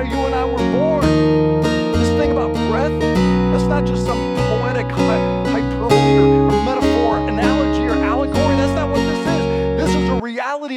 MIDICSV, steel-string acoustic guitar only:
0, 0, Header, 1, 2, 480
1, 0, Start_track
1, 0, Key_signature, 6, "major"
1, 0, Tempo, 609756
1, 808, Time_signature, 4, 2, 24, 8
1, 8028, End_track
2, 0, Start_track
2, 0, Title_t, "Steel-string acoustic guitar"
2, 0, Program_c, 0, 25
2, 0, Note_on_c, 0, 58, 63
2, 0, Note_on_c, 0, 61, 64
2, 0, Note_on_c, 0, 70, 73
2, 79, Note_on_c, 0, 54, 60
2, 87, Note_off_c, 0, 58, 0
2, 87, Note_off_c, 0, 61, 0
2, 90, Note_on_c, 0, 58, 56
2, 97, Note_on_c, 0, 61, 68
2, 101, Note_off_c, 0, 70, 0
2, 104, Note_on_c, 0, 70, 73
2, 444, Note_off_c, 0, 70, 0
2, 452, Note_off_c, 0, 61, 0
2, 453, Note_on_c, 0, 70, 52
2, 456, Note_off_c, 0, 54, 0
2, 457, Note_off_c, 0, 58, 0
2, 461, Note_on_c, 0, 61, 56
2, 466, Note_on_c, 0, 58, 55
2, 472, Note_on_c, 0, 54, 43
2, 798, Note_off_c, 0, 54, 0
2, 798, Note_off_c, 0, 58, 0
2, 798, Note_on_c, 0, 51, 85
2, 801, Note_on_c, 0, 53, 75
2, 802, Note_off_c, 0, 70, 0
2, 807, Note_on_c, 0, 58, 77
2, 808, Note_off_c, 0, 61, 0
2, 811, Note_on_c, 0, 63, 76
2, 811, Note_on_c, 0, 70, 93
2, 1267, Note_off_c, 0, 53, 0
2, 1276, Note_on_c, 0, 53, 71
2, 1278, Note_off_c, 0, 58, 0
2, 1283, Note_off_c, 0, 51, 0
2, 1284, Note_off_c, 0, 63, 0
2, 1287, Note_on_c, 0, 58, 63
2, 1290, Note_off_c, 0, 70, 0
2, 1293, Note_on_c, 0, 63, 80
2, 1298, Note_on_c, 0, 70, 80
2, 1507, Note_off_c, 0, 53, 0
2, 1516, Note_off_c, 0, 58, 0
2, 1517, Note_on_c, 0, 53, 66
2, 1521, Note_off_c, 0, 63, 0
2, 1525, Note_on_c, 0, 58, 71
2, 1527, Note_off_c, 0, 70, 0
2, 1530, Note_on_c, 0, 63, 69
2, 1537, Note_on_c, 0, 70, 73
2, 1989, Note_off_c, 0, 53, 0
2, 1999, Note_on_c, 0, 53, 60
2, 2000, Note_off_c, 0, 58, 0
2, 2006, Note_off_c, 0, 63, 0
2, 2009, Note_on_c, 0, 58, 64
2, 2011, Note_off_c, 0, 70, 0
2, 2015, Note_on_c, 0, 63, 74
2, 2020, Note_on_c, 0, 70, 76
2, 2357, Note_off_c, 0, 70, 0
2, 2367, Note_on_c, 0, 70, 57
2, 2368, Note_off_c, 0, 63, 0
2, 2376, Note_off_c, 0, 53, 0
2, 2377, Note_on_c, 0, 63, 55
2, 2381, Note_off_c, 0, 58, 0
2, 2389, Note_on_c, 0, 58, 47
2, 2480, Note_on_c, 0, 47, 81
2, 2481, Note_off_c, 0, 58, 0
2, 2482, Note_off_c, 0, 70, 0
2, 2484, Note_on_c, 0, 54, 85
2, 2484, Note_on_c, 0, 59, 73
2, 2485, Note_off_c, 0, 63, 0
2, 2488, Note_on_c, 0, 61, 78
2, 2494, Note_on_c, 0, 71, 80
2, 3185, Note_off_c, 0, 54, 0
2, 3192, Note_off_c, 0, 59, 0
2, 3194, Note_on_c, 0, 54, 66
2, 3201, Note_on_c, 0, 59, 66
2, 3204, Note_off_c, 0, 47, 0
2, 3207, Note_off_c, 0, 61, 0
2, 3207, Note_off_c, 0, 71, 0
2, 3210, Note_on_c, 0, 61, 65
2, 3216, Note_on_c, 0, 71, 82
2, 3423, Note_off_c, 0, 54, 0
2, 3433, Note_off_c, 0, 59, 0
2, 3433, Note_on_c, 0, 54, 65
2, 3439, Note_off_c, 0, 61, 0
2, 3442, Note_on_c, 0, 59, 69
2, 3443, Note_off_c, 0, 71, 0
2, 3448, Note_on_c, 0, 61, 68
2, 3452, Note_on_c, 0, 71, 69
2, 3903, Note_off_c, 0, 54, 0
2, 3911, Note_off_c, 0, 59, 0
2, 3913, Note_on_c, 0, 54, 66
2, 3920, Note_on_c, 0, 59, 56
2, 3924, Note_off_c, 0, 71, 0
2, 3925, Note_off_c, 0, 61, 0
2, 3928, Note_on_c, 0, 61, 73
2, 3933, Note_on_c, 0, 71, 66
2, 4281, Note_off_c, 0, 71, 0
2, 4290, Note_on_c, 0, 71, 53
2, 4293, Note_off_c, 0, 54, 0
2, 4293, Note_off_c, 0, 61, 0
2, 4296, Note_off_c, 0, 59, 0
2, 4303, Note_on_c, 0, 61, 56
2, 4312, Note_on_c, 0, 59, 45
2, 4636, Note_off_c, 0, 61, 0
2, 4640, Note_on_c, 0, 49, 85
2, 4642, Note_off_c, 0, 59, 0
2, 4643, Note_off_c, 0, 71, 0
2, 4643, Note_on_c, 0, 56, 83
2, 4646, Note_on_c, 0, 61, 78
2, 4649, Note_on_c, 0, 63, 84
2, 4653, Note_on_c, 0, 68, 102
2, 5105, Note_off_c, 0, 56, 0
2, 5115, Note_on_c, 0, 56, 61
2, 5120, Note_off_c, 0, 63, 0
2, 5123, Note_off_c, 0, 61, 0
2, 5124, Note_off_c, 0, 49, 0
2, 5126, Note_off_c, 0, 68, 0
2, 5126, Note_on_c, 0, 61, 66
2, 5130, Note_on_c, 0, 63, 75
2, 5136, Note_on_c, 0, 68, 68
2, 5352, Note_off_c, 0, 56, 0
2, 5360, Note_off_c, 0, 61, 0
2, 5362, Note_on_c, 0, 56, 56
2, 5367, Note_off_c, 0, 63, 0
2, 5369, Note_on_c, 0, 61, 72
2, 5372, Note_off_c, 0, 68, 0
2, 5377, Note_on_c, 0, 63, 61
2, 5384, Note_on_c, 0, 68, 63
2, 5831, Note_off_c, 0, 56, 0
2, 5841, Note_on_c, 0, 56, 65
2, 5846, Note_off_c, 0, 61, 0
2, 5847, Note_off_c, 0, 63, 0
2, 5849, Note_on_c, 0, 61, 69
2, 5853, Note_off_c, 0, 68, 0
2, 5856, Note_on_c, 0, 63, 71
2, 5862, Note_on_c, 0, 68, 75
2, 6198, Note_off_c, 0, 68, 0
2, 6208, Note_on_c, 0, 68, 52
2, 6213, Note_off_c, 0, 63, 0
2, 6217, Note_off_c, 0, 56, 0
2, 6220, Note_off_c, 0, 61, 0
2, 6223, Note_on_c, 0, 63, 53
2, 6232, Note_on_c, 0, 61, 42
2, 6562, Note_off_c, 0, 68, 0
2, 6565, Note_on_c, 0, 42, 71
2, 6566, Note_off_c, 0, 61, 0
2, 6567, Note_on_c, 0, 49, 87
2, 6568, Note_on_c, 0, 54, 85
2, 6569, Note_off_c, 0, 63, 0
2, 6574, Note_on_c, 0, 58, 79
2, 6575, Note_on_c, 0, 61, 76
2, 6577, Note_on_c, 0, 70, 83
2, 7031, Note_off_c, 0, 54, 0
2, 7040, Note_on_c, 0, 54, 60
2, 7045, Note_off_c, 0, 58, 0
2, 7046, Note_off_c, 0, 42, 0
2, 7046, Note_off_c, 0, 61, 0
2, 7048, Note_off_c, 0, 49, 0
2, 7048, Note_on_c, 0, 58, 64
2, 7055, Note_on_c, 0, 61, 68
2, 7060, Note_off_c, 0, 70, 0
2, 7063, Note_on_c, 0, 70, 77
2, 7274, Note_off_c, 0, 54, 0
2, 7283, Note_off_c, 0, 58, 0
2, 7284, Note_on_c, 0, 54, 60
2, 7292, Note_off_c, 0, 61, 0
2, 7292, Note_on_c, 0, 58, 67
2, 7296, Note_off_c, 0, 70, 0
2, 7300, Note_on_c, 0, 61, 70
2, 7306, Note_on_c, 0, 70, 69
2, 7754, Note_off_c, 0, 54, 0
2, 7763, Note_on_c, 0, 54, 69
2, 7767, Note_off_c, 0, 58, 0
2, 7769, Note_off_c, 0, 61, 0
2, 7770, Note_on_c, 0, 58, 61
2, 7778, Note_on_c, 0, 61, 67
2, 7780, Note_off_c, 0, 70, 0
2, 7783, Note_on_c, 0, 70, 67
2, 8028, Note_off_c, 0, 54, 0
2, 8028, Note_off_c, 0, 58, 0
2, 8028, Note_off_c, 0, 61, 0
2, 8028, Note_off_c, 0, 70, 0
2, 8028, End_track
0, 0, End_of_file